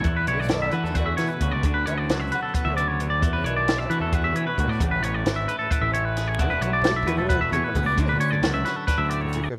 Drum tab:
HH |xxxxxxx|xxxxxxx|xxxxxxx|xxxxxxx|
SD |--o--o-|--o----|--o----|--o---o|
BD |o---o-o|o---o--|o---o-o|o---o--|

HH |xxxxxxx|xxxxxxx|
SD |--o----|--ooo--|
BD |o---o-o|o---o--|